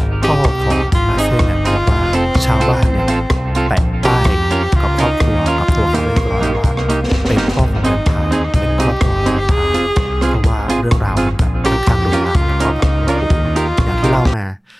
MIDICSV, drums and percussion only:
0, 0, Header, 1, 2, 480
1, 0, Start_track
1, 0, Key_signature, -4, "major"
1, 0, Tempo, 475813
1, 1893, Time_signature, 4, 2, 24, 8
1, 14464, End_track
2, 0, Start_track
2, 0, Title_t, "Drums"
2, 229, Note_on_c, 9, 42, 76
2, 330, Note_off_c, 9, 42, 0
2, 442, Note_on_c, 9, 42, 73
2, 451, Note_on_c, 9, 36, 104
2, 452, Note_on_c, 9, 37, 103
2, 543, Note_off_c, 9, 42, 0
2, 552, Note_off_c, 9, 36, 0
2, 553, Note_off_c, 9, 37, 0
2, 710, Note_on_c, 9, 42, 72
2, 811, Note_off_c, 9, 42, 0
2, 930, Note_on_c, 9, 36, 104
2, 931, Note_on_c, 9, 42, 69
2, 1030, Note_off_c, 9, 36, 0
2, 1031, Note_off_c, 9, 42, 0
2, 1195, Note_on_c, 9, 42, 92
2, 1296, Note_off_c, 9, 42, 0
2, 1405, Note_on_c, 9, 37, 104
2, 1405, Note_on_c, 9, 42, 72
2, 1413, Note_on_c, 9, 36, 97
2, 1506, Note_off_c, 9, 37, 0
2, 1506, Note_off_c, 9, 42, 0
2, 1513, Note_off_c, 9, 36, 0
2, 1667, Note_on_c, 9, 42, 80
2, 1768, Note_off_c, 9, 42, 0
2, 1888, Note_on_c, 9, 42, 71
2, 1891, Note_on_c, 9, 36, 97
2, 1989, Note_off_c, 9, 42, 0
2, 1992, Note_off_c, 9, 36, 0
2, 2150, Note_on_c, 9, 42, 82
2, 2251, Note_off_c, 9, 42, 0
2, 2365, Note_on_c, 9, 42, 75
2, 2372, Note_on_c, 9, 36, 112
2, 2375, Note_on_c, 9, 37, 105
2, 2466, Note_off_c, 9, 42, 0
2, 2473, Note_off_c, 9, 36, 0
2, 2476, Note_off_c, 9, 37, 0
2, 2632, Note_on_c, 9, 42, 79
2, 2733, Note_off_c, 9, 42, 0
2, 2850, Note_on_c, 9, 36, 108
2, 2852, Note_on_c, 9, 42, 71
2, 2951, Note_off_c, 9, 36, 0
2, 2953, Note_off_c, 9, 42, 0
2, 3108, Note_on_c, 9, 42, 96
2, 3208, Note_off_c, 9, 42, 0
2, 3328, Note_on_c, 9, 37, 116
2, 3329, Note_on_c, 9, 42, 76
2, 3332, Note_on_c, 9, 36, 97
2, 3429, Note_off_c, 9, 37, 0
2, 3430, Note_off_c, 9, 42, 0
2, 3433, Note_off_c, 9, 36, 0
2, 3581, Note_on_c, 9, 42, 70
2, 3682, Note_off_c, 9, 42, 0
2, 3801, Note_on_c, 9, 42, 81
2, 3808, Note_on_c, 9, 36, 110
2, 3902, Note_off_c, 9, 42, 0
2, 3909, Note_off_c, 9, 36, 0
2, 4068, Note_on_c, 9, 42, 90
2, 4169, Note_off_c, 9, 42, 0
2, 4280, Note_on_c, 9, 42, 81
2, 4290, Note_on_c, 9, 36, 103
2, 4290, Note_on_c, 9, 37, 110
2, 4381, Note_off_c, 9, 42, 0
2, 4391, Note_off_c, 9, 36, 0
2, 4391, Note_off_c, 9, 37, 0
2, 4547, Note_on_c, 9, 42, 69
2, 4648, Note_off_c, 9, 42, 0
2, 4762, Note_on_c, 9, 42, 73
2, 4767, Note_on_c, 9, 36, 109
2, 4863, Note_off_c, 9, 42, 0
2, 4868, Note_off_c, 9, 36, 0
2, 5029, Note_on_c, 9, 42, 99
2, 5130, Note_off_c, 9, 42, 0
2, 5249, Note_on_c, 9, 37, 122
2, 5249, Note_on_c, 9, 42, 76
2, 5253, Note_on_c, 9, 36, 104
2, 5350, Note_off_c, 9, 37, 0
2, 5350, Note_off_c, 9, 42, 0
2, 5353, Note_off_c, 9, 36, 0
2, 5508, Note_on_c, 9, 42, 80
2, 5609, Note_off_c, 9, 42, 0
2, 5734, Note_on_c, 9, 36, 107
2, 5738, Note_on_c, 9, 42, 73
2, 5835, Note_off_c, 9, 36, 0
2, 5839, Note_off_c, 9, 42, 0
2, 5997, Note_on_c, 9, 42, 82
2, 6098, Note_off_c, 9, 42, 0
2, 6218, Note_on_c, 9, 42, 76
2, 6219, Note_on_c, 9, 36, 124
2, 6228, Note_on_c, 9, 37, 111
2, 6319, Note_off_c, 9, 36, 0
2, 6319, Note_off_c, 9, 42, 0
2, 6329, Note_off_c, 9, 37, 0
2, 6485, Note_on_c, 9, 42, 74
2, 6586, Note_off_c, 9, 42, 0
2, 6696, Note_on_c, 9, 36, 100
2, 6704, Note_on_c, 9, 42, 66
2, 6797, Note_off_c, 9, 36, 0
2, 6805, Note_off_c, 9, 42, 0
2, 6833, Note_on_c, 9, 37, 61
2, 6934, Note_off_c, 9, 37, 0
2, 6957, Note_on_c, 9, 42, 101
2, 7058, Note_off_c, 9, 42, 0
2, 7177, Note_on_c, 9, 36, 96
2, 7178, Note_on_c, 9, 38, 59
2, 7278, Note_off_c, 9, 36, 0
2, 7279, Note_off_c, 9, 38, 0
2, 7310, Note_on_c, 9, 38, 52
2, 7411, Note_off_c, 9, 38, 0
2, 7436, Note_on_c, 9, 38, 80
2, 7537, Note_off_c, 9, 38, 0
2, 7546, Note_on_c, 9, 38, 93
2, 7646, Note_off_c, 9, 38, 0
2, 7655, Note_on_c, 9, 36, 111
2, 7655, Note_on_c, 9, 42, 72
2, 7756, Note_off_c, 9, 36, 0
2, 7756, Note_off_c, 9, 42, 0
2, 7914, Note_on_c, 9, 42, 83
2, 8014, Note_off_c, 9, 42, 0
2, 8129, Note_on_c, 9, 42, 76
2, 8134, Note_on_c, 9, 36, 124
2, 8139, Note_on_c, 9, 37, 105
2, 8230, Note_off_c, 9, 42, 0
2, 8235, Note_off_c, 9, 36, 0
2, 8240, Note_off_c, 9, 37, 0
2, 8392, Note_on_c, 9, 42, 72
2, 8493, Note_off_c, 9, 42, 0
2, 8612, Note_on_c, 9, 36, 106
2, 8616, Note_on_c, 9, 42, 69
2, 8712, Note_off_c, 9, 36, 0
2, 8717, Note_off_c, 9, 42, 0
2, 8876, Note_on_c, 9, 42, 102
2, 8977, Note_off_c, 9, 42, 0
2, 9088, Note_on_c, 9, 37, 120
2, 9089, Note_on_c, 9, 42, 76
2, 9093, Note_on_c, 9, 36, 97
2, 9189, Note_off_c, 9, 37, 0
2, 9190, Note_off_c, 9, 42, 0
2, 9194, Note_off_c, 9, 36, 0
2, 9344, Note_on_c, 9, 42, 85
2, 9445, Note_off_c, 9, 42, 0
2, 9569, Note_on_c, 9, 42, 74
2, 9572, Note_on_c, 9, 36, 114
2, 9670, Note_off_c, 9, 42, 0
2, 9672, Note_off_c, 9, 36, 0
2, 9830, Note_on_c, 9, 42, 80
2, 9931, Note_off_c, 9, 42, 0
2, 10047, Note_on_c, 9, 42, 80
2, 10053, Note_on_c, 9, 36, 116
2, 10057, Note_on_c, 9, 37, 117
2, 10148, Note_off_c, 9, 42, 0
2, 10154, Note_off_c, 9, 36, 0
2, 10158, Note_off_c, 9, 37, 0
2, 10303, Note_on_c, 9, 37, 58
2, 10311, Note_on_c, 9, 42, 70
2, 10403, Note_off_c, 9, 37, 0
2, 10412, Note_off_c, 9, 42, 0
2, 10530, Note_on_c, 9, 36, 109
2, 10531, Note_on_c, 9, 42, 74
2, 10631, Note_off_c, 9, 36, 0
2, 10632, Note_off_c, 9, 42, 0
2, 10790, Note_on_c, 9, 42, 100
2, 10890, Note_off_c, 9, 42, 0
2, 11008, Note_on_c, 9, 37, 113
2, 11008, Note_on_c, 9, 42, 73
2, 11013, Note_on_c, 9, 36, 106
2, 11109, Note_off_c, 9, 37, 0
2, 11109, Note_off_c, 9, 42, 0
2, 11114, Note_off_c, 9, 36, 0
2, 11265, Note_on_c, 9, 42, 82
2, 11366, Note_off_c, 9, 42, 0
2, 11490, Note_on_c, 9, 42, 69
2, 11492, Note_on_c, 9, 36, 118
2, 11591, Note_off_c, 9, 42, 0
2, 11593, Note_off_c, 9, 36, 0
2, 11749, Note_on_c, 9, 42, 80
2, 11850, Note_off_c, 9, 42, 0
2, 11968, Note_on_c, 9, 42, 69
2, 11975, Note_on_c, 9, 36, 108
2, 11978, Note_on_c, 9, 37, 109
2, 12069, Note_off_c, 9, 42, 0
2, 12076, Note_off_c, 9, 36, 0
2, 12079, Note_off_c, 9, 37, 0
2, 12228, Note_on_c, 9, 37, 65
2, 12236, Note_on_c, 9, 42, 72
2, 12329, Note_off_c, 9, 37, 0
2, 12337, Note_off_c, 9, 42, 0
2, 12454, Note_on_c, 9, 42, 72
2, 12455, Note_on_c, 9, 36, 107
2, 12555, Note_off_c, 9, 42, 0
2, 12556, Note_off_c, 9, 36, 0
2, 12715, Note_on_c, 9, 42, 100
2, 12816, Note_off_c, 9, 42, 0
2, 12936, Note_on_c, 9, 37, 110
2, 12936, Note_on_c, 9, 42, 78
2, 12939, Note_on_c, 9, 36, 91
2, 13037, Note_off_c, 9, 37, 0
2, 13037, Note_off_c, 9, 42, 0
2, 13040, Note_off_c, 9, 36, 0
2, 13193, Note_on_c, 9, 42, 77
2, 13294, Note_off_c, 9, 42, 0
2, 13419, Note_on_c, 9, 42, 74
2, 13420, Note_on_c, 9, 36, 114
2, 13520, Note_off_c, 9, 42, 0
2, 13521, Note_off_c, 9, 36, 0
2, 13681, Note_on_c, 9, 42, 83
2, 13781, Note_off_c, 9, 42, 0
2, 13895, Note_on_c, 9, 42, 82
2, 13902, Note_on_c, 9, 36, 117
2, 13905, Note_on_c, 9, 37, 101
2, 13995, Note_off_c, 9, 42, 0
2, 14003, Note_off_c, 9, 36, 0
2, 14006, Note_off_c, 9, 37, 0
2, 14160, Note_on_c, 9, 42, 74
2, 14261, Note_off_c, 9, 42, 0
2, 14379, Note_on_c, 9, 36, 96
2, 14381, Note_on_c, 9, 38, 58
2, 14464, Note_off_c, 9, 36, 0
2, 14464, Note_off_c, 9, 38, 0
2, 14464, End_track
0, 0, End_of_file